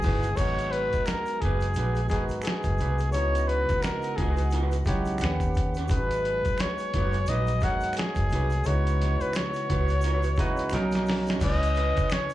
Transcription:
Already playing: C#3 E3 G#3 B3 D#4 E4 F#4 G#4 B4 D#5
0.02 G1 E4 F#4, kick, open hi-hat, shaker
0.06 B4
0.23 closed hi-hat, shaker
0.37 G#1 F#3 G#3 B3 D#4 F#4 G#4 C#5, kick, closed hi-hat, crash, shaker
0.59 closed hi-hat, shaker
0.71 B4, closed hi-hat
0.93 muted fingered electric bass stroke, kick, closed hi-hat, shaker
1.06 A#4, finger snap, muted clean electric guitar stroke, snare, closed hi-hat, shaker
1.26 closed hi-hat, shaker
1.41 F#1 D#4 F#4 G#4 B4, kick, closed hi-hat
1.61 closed hi-hat, shaker
1.74 A#1 D#4 F#4, closed hi-hat, shaker
1.78 B4
1.95 closed hi-hat, shaker
2.09 G#1 G#3 D#4 F#4 G#4 A#4, kick, closed hi-hat, shaker
2.13 B4, snare
2.29 closed hi-hat, shaker
2.42 G#4, finger snap, closed hi-hat, shaker
2.47 snare
2.63 F#1, kick, closed hi-hat, shaker
2.78 C2 D#4 F#4, closed hi-hat, shaker
2.82 B4
2.98 closed hi-hat, shaker
3.12 C#2 C#3 E3 G#3 B3 D#4 E4 F#4 C#5 D#5 F#5, closed hi-hat, shaker
3.35 closed hi-hat, shaker
3.48 B4, closed hi-hat
3.69 muted fingered electric bass stroke, kick, closed hi-hat, shaker
3.82 A#4, finger snap, muted clean electric guitar stroke, snare, closed hi-hat, shaker
4.02 closed hi-hat, shaker
4.17 C#2 E4 F#4 G#4 B4, kick, closed hi-hat
4.37 closed hi-hat, shaker
4.50 E4 F#4, closed hi-hat, shaker
4.55 B4
4.71 closed hi-hat, shaker
4.85 B1 C#3 G#3 D#4 E4 G4 C#5 F#5, kick, closed hi-hat, shaker
4.89 snare
5.05 closed hi-hat, shaker
5.18 D#2 C#3 D#3 B3 C#4 G4 F#5, finger snap, closed hi-hat, shaker
5.23 G4 B4, snare
5.40 kick, closed hi-hat, shaker
5.54 kick, closed hi-hat, shaker
5.74 G4 B4, closed hi-hat, shaker
5.79 C#4
5.88 G#1 F#3 G#3 D#4 F#4 G#4 B4, kick, closed hi-hat, shaker
6.11 closed hi-hat, shaker
6.25 closed hi-hat
6.45 muted fingered electric bass stroke, kick, closed hi-hat, shaker
6.58 C#5, finger snap, muted clean electric guitar stroke, snare, closed hi-hat, shaker
6.78 closed hi-hat, shaker
6.94 F#1 D#4 F#4 B4, kick, closed hi-hat
7.13 closed hi-hat, shaker
7.26 A#1 D#4 D#5, closed hi-hat, shaker
7.31 F#4 B4
7.47 closed hi-hat, shaker
7.60 G#1 G#3 D#4 F#4 A#4 C#5 F#5, kick, closed hi-hat, shaker
7.65 snare
7.81 closed hi-hat, shaker
7.93 finger snap, closed hi-hat, shaker
7.98 G#4, snare
8.15 F#1, kick, closed hi-hat, shaker
8.30 C2 D#4, closed hi-hat, shaker
8.34 F#4 B4
8.50 closed hi-hat, shaker
8.64 C#2 C#3 E3 G#3 D#4 E4 F#4 C#5 D#5, closed hi-hat, shaker
8.68 B4
8.87 closed hi-hat, shaker
9.02 snare, closed hi-hat
9.20 B4, muted fingered electric bass stroke, closed hi-hat, shaker
9.33 C#5, finger snap, muted clean electric guitar stroke, snare, closed hi-hat, shaker
9.54 closed hi-hat, shaker
9.70 C#2 E4 F#4 B4, kick, closed hi-hat
9.88 closed hi-hat, shaker
10.01 E4, closed hi-hat, shaker
10.05 F#4 B4
10.23 closed hi-hat, shaker
10.36 B1 C#3 G#3 D#4 E4 F#4 B4, kick, closed hi-hat, shaker
10.41 snare
10.57 closed hi-hat, shaker
10.70 B1 B2 C#3 F#3 A#3 C#4, finger snap, closed hi-hat, shaker
10.74 D#4 A#4, snare
10.91 closed hi-hat, shaker
10.95 snare
11.06 snare, open hi-hat, shaker
11.27 C#4 D#4 A#4, snare, closed hi-hat, shaker
11.40 C#2 C#3 C#4 E4 B4 D#5, kick, closed hi-hat, crash, shaker
11.63 closed hi-hat, shaker
11.75 E4 B4 D#5, closed hi-hat, shaker
11.97 muted fingered electric bass stroke, kick, closed hi-hat, shaker
12.10 C#5, finger snap, snare, closed hi-hat, shaker
12.30 shaker

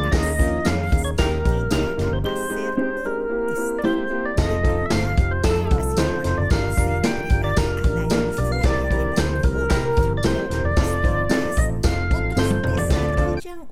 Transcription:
0.00 D5
0.11 D#2 A#3 C#4 D#4 G#4 D#5, kick, snare, closed hi-hat, tambourine, muted conga, low conga
0.38 A#3 C#4 D#4 F4 A#4, kick, closed hi-hat, muted conga, high conga
0.65 F2 A#3 C#4 D#4 G#4 C#5 F5, snare, closed hi-hat, tambourine
0.80 high conga
0.92 D#2 A#3 C#4 D#4 G#4, kick, closed hi-hat, muted conga
1.04 C#5
1.18 D#2 A#3 C#4 D#4 G4 A#4, kick, snare, closed hi-hat, tambourine
1.44 A#1 A#3 C#4 D#4 G4, kick, closed hi-hat, muted conga, high conga
1.70 C#2 A#3 C#4 D#4 G4 A#4 C#5, snare, closed hi-hat, tambourine, muted conga, high conga
1.97 F#1 A#3 C#4 D#4 G4, snare, closed hi-hat, muted conga, high conga, low conga
2.11 G1 C5
2.23 G#3 C4 D#4 G4 C5
2.49 G#3 C4 D#4 G4
2.76 G#3 C4 D#4 G4 C5
3.05 G#3 C4 D#4 G4 A#4
3.29 A#3 C4 E4 G4
3.56 A#3 C4 E4 G4
3.78 D5
3.83 A#3 C4 E4 G4 C5
4.10 A#3 C4 E4 G4
4.25 D5
4.37 F1 C4 D#4 F4 A4 D#5, kick, snare, closed hi-hat, tambourine, low conga
4.63 C4 D#4 F4 A4, kick, closed hi-hat, high conga
4.85 E5
4.90 G1 A3 C4 D#4 F4 A4 C5 F5, snare, closed hi-hat, tambourine, muted conga
5.04 high conga
5.17 F1 C4 D#4 F4 G4, kick, closed hi-hat, muted conga
5.31 C5
5.43 F2 C4 D#4 F4 A4, kick, snare, closed hi-hat, tambourine, muted conga
5.70 C2 C4 D#4 F4 A4, kick, closed hi-hat, high conga
5.97 D2 A3 C4 D#4 F4 A4 C5, snare, closed hi-hat, tambourine, high conga
6.23 F1 C4 D#4 F4 A4, snare, closed hi-hat, high conga, low conga
6.38 F#1 D5
6.49 G1 D4 F4 G4 A#4 F5, kick, snare, closed hi-hat, tambourine, muted conga, low conga
6.76 F1 D4 F4 G4 A#4, kick, closed hi-hat, high conga
7.03 A#3 D4 F4 G4 A#4 D5 G5, snare, closed hi-hat, tambourine, muted conga
7.18 muted fingered electric bass stroke, high conga
7.30 G1 D4 F4 G4 A#4, kick, closed hi-hat, muted conga
7.44 D5
7.56 F1 D4 F4 G4 A#4, kick, snare, closed hi-hat, tambourine
7.84 A1 D4 F4 G4 A#4, kick, closed hi-hat, high conga
8.09 A#3 D4 F4 G4 A#4 D5, snare, closed hi-hat, tambourine, high conga
8.37 B1 D4 F4 G4 A#4 D5, closed hi-hat, muted conga, high conga, low conga
8.52 F5
8.62 C2 C4 E4 G4 A#4 D5, kick, snare, closed hi-hat, tambourine, low conga
8.89 C4 E4 G4 A#4, kick, closed hi-hat, high conga
9.16 D2 A#3 C4 E4 G4 A#4 C5, snare, closed hi-hat, tambourine
9.30 high conga
9.43 C2 C4 E4 G4 A#4, kick, closed hi-hat
9.69 C3 C4 E4 G4 A#4, kick, snare, closed hi-hat, tambourine
9.97 G1 C4 E4 G4 A#4, kick, closed hi-hat, high conga
10.17 D5
10.23 C2 A#3 C4 E4 G4 A#4 C5, snare, closed hi-hat, tambourine, high conga
10.50 D#1 C4 E4 G4 A#4, snare, closed hi-hat, muted conga, high conga, low conga
10.64 E1 D5
10.76 F1 C4 D#4 F4 A4, kick, snare, closed hi-hat, tambourine, muted conga, low conga
11.03 G1 C4 D#4 F4 C5, kick, closed hi-hat, high conga
11.29 C4 D#4 F4 A4 C5, snare, closed hi-hat, tambourine, muted conga
11.43 muted fingered electric bass stroke, high conga
11.57 A1 C4 D#4 F4 A4 D#5, kick, closed hi-hat
11.70 low conga
11.83 F1 C4 D#4 F4 A4 F5, kick, snare, closed hi-hat, tambourine, muted conga
12.10 A1 C4 D#4 F4 A4, kick, closed hi-hat, high conga
12.36 G1 C4 D#4 F4 A4 C5, snare, tambourine, muted conga, high conga
12.51 high tom
12.63 F1 C4 D#4 F4 A4, mid tom, muted conga, high conga, low conga
12.77 D5, floor tom
12.89 D2 C4 D4 F4 A4 D5, kick, snare, closed hi-hat, tambourine, low conga
13.16 C4 D4 F4 A4, kick, closed hi-hat, high conga
13.37 G5

